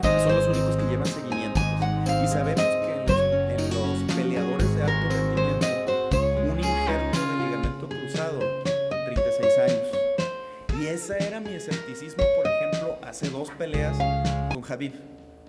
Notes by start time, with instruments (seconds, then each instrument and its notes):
Already playing: string section D#4
0.03 fretless electric bass G#1, steel-string acoustic guitar G#2 G#3 C4 D#4 C5, string section G#3 C4, nylon-string guitar D#5, kick, ride, tambourine
0.16 tambourine
0.28 steel-string acoustic guitar G#3, nylon-string guitar C5, tambourine
0.53 steel-string acoustic guitar C4, ride, tambourine
0.78 steel-string acoustic guitar G#3, tambourine
1.05 steel-string acoustic guitar C4, snare, ride, tambourine
1.17 tambourine
1.30 steel-string acoustic guitar D#4, nylon-string guitar G#5
1.55 fretless electric bass G#1, steel-string acoustic guitar G#2, nylon-string guitar G#5, kick, ride, tambourine
1.80 steel-string acoustic guitar G#3, nylon-string guitar F#5, tambourine
2.06 steel-string acoustic guitar C4, nylon-string guitar F5, ride, tambourine
2.31 steel-string acoustic guitar G#3
2.44 tambourine
2.56 steel-string acoustic guitar C4, nylon-string guitar D#5, snare, ride, tambourine
2.82 steel-string acoustic guitar D#4, tambourine
3.06 fretless electric bass F#1, steel-string acoustic guitar F#3, string section A#3 C#4 F#4, nylon-string guitar C#5, kick, ride, tambourine
3.32 steel-string acoustic guitar C#4
3.58 steel-string acoustic guitar D#4, ride, tambourine
3.71 steel-string acoustic guitar F#4, tambourine
3.84 steel-string acoustic guitar C#4
3.96 tambourine
4.08 steel-string acoustic guitar F3, snare, ride, tambourine
4.34 steel-string acoustic guitar F#3, nylon-string guitar G#4, tambourine
4.59 fretless electric bass G#1, steel-string acoustic guitar G#2, string section G#3 C4, kick, ride, tambourine
4.84 steel-string acoustic guitar G#3, nylon-string guitar A#4, tambourine
5.10 steel-string acoustic guitar C4, ride, tambourine
5.35 steel-string acoustic guitar G#3, nylon-string guitar C5
5.49 tambourine
5.61 steel-string acoustic guitar C4, nylon-string guitar D#5, snare, ride, tambourine
5.87 steel-string acoustic guitar F#4, nylon-string guitar C5, tambourine
6.11 fretless electric bass C#2, steel-string acoustic guitar C#3, string section C#3 C#4 F4 G#4, nylon-string guitar C#5, kick, ride, tambourine
6.25 tambourine
6.37 steel-string acoustic guitar G#3
6.62 steel-string acoustic guitar C#4, fiddle G#4, ride, tambourine
6.87 steel-string acoustic guitar G#3, fiddle D#4
7.13 steel-string acoustic guitar C#4, fiddle F4, snare, ride, tambourine
7.40 steel-string acoustic guitar F4
7.63 kick, ride
7.91 nylon-string guitar G#4
8.14 snare, ride
8.41 nylon-string guitar C5
8.65 nylon-string guitar C#5, snare, ride
8.91 nylon-string guitar D#5
9.16 nylon-string guitar C#5, kick, ride
9.43 nylon-string guitar C#5
9.68 snare, ride
9.93 nylon-string guitar C#5
10.18 nylon-string guitar C5, snare, ride
10.69 nylon-string guitar A#4, kick, ride
11.20 snare, ride
11.45 nylon-string guitar G#4
11.71 nylon-string guitar A#4, snare, ride
12.19 nylon-string guitar C#5, kick, ride
12.45 nylon-string guitar D#5
12.73 snare, ride
13.23 snare, ride
13.74 fretless electric bass C#2, steel-string acoustic guitar C#3 G#4, kick, ride
14.00 steel-string acoustic guitar C#4, nylon-string guitar F5
14.25 steel-string acoustic guitar G#3, snare, ride
14.50 steel-string acoustic guitar D#4, nylon-string guitar G#5